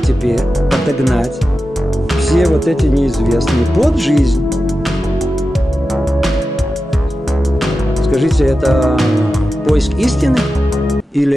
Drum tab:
HH |xxxxxxxxxxxxxxxx|xxxxxxxxxxxxxxxx|xxxxxxxxxxxxxxxx|xxxxxxxxxxxxxxxx|
SD |----o-------o---|----o-------o---|----o-------o---|----o-------o---|
BD |o-----o-o-------|o-----o-o-------|o-----o-o-------|o-----o-o-------|